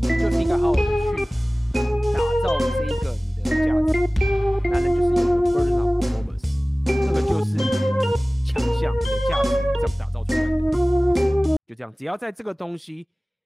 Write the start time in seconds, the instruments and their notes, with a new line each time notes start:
Already playing: tonewheel organ A#1
0.03 snare, closed hi-hat
0.10 tonewheel organ E4
0.17 snare
0.31 snare, open hi-hat
0.45 tonewheel organ F1, kick, open hi-hat
0.50 tonewheel organ F4
0.74 tonewheel organ G#4, kick, ride
1.17 tonewheel organ F1 G4, open hi-hat
1.31 tonewheel organ A#1, kick, open hi-hat
1.74 tonewheel organ B1 G#4, snare, closed hi-hat
2.03 open hi-hat
2.16 tonewheel organ F1 A#4, kick, open hi-hat
2.48 tonewheel organ C5
2.59 snare, closed hi-hat
2.88 tonewheel organ A#4, open hi-hat
3.02 tonewheel organ F1, kick, open hi-hat
3.45 snare, closed hi-hat
3.51 tonewheel organ D#4
3.88 tonewheel organ G#1, kick, open hi-hat
3.94 tonewheel organ F4
4.16 kick, ride
4.21 tonewheel organ G4
4.64 tonewheel organ F4
4.73 tonewheel organ F1, kick, open hi-hat
5.16 snare, closed hi-hat
5.45 tonewheel organ F1, open hi-hat
5.58 tonewheel organ G#1, kick, open hi-hat
6.01 snare, closed hi-hat
6.30 tonewheel organ G#1
6.43 tonewheel organ C#2, kick, open hi-hat
6.86 tonewheel organ G4, snare, closed hi-hat
7.00 snare
7.14 snare, open hi-hat
7.29 tonewheel organ G#2 G#4, kick, open hi-hat
7.57 tonewheel organ C5, snare
7.72 tonewheel organ G2, snare, closed hi-hat
8.00 tonewheel organ A#4, open hi-hat
8.15 tonewheel organ C2, kick, open hi-hat
8.56 tonewheel organ A#1 A4, snare, closed hi-hat
8.62 tonewheel organ A#4
9.01 tonewheel organ G1, kick, open hi-hat
9.05 tonewheel organ C5
9.33 tonewheel organ C#5
9.44 snare, closed hi-hat
9.75 tonewheel organ A#4
9.87 tonewheel organ F1, kick, open hi-hat
10.29 tonewheel organ D#4, snare, closed hi-hat
10.72 tonewheel organ C2 F4, kick, open hi-hat
11.15 tonewheel organ D2 G4, snare, closed hi-hat
11.44 tonewheel organ D#4, open hi-hat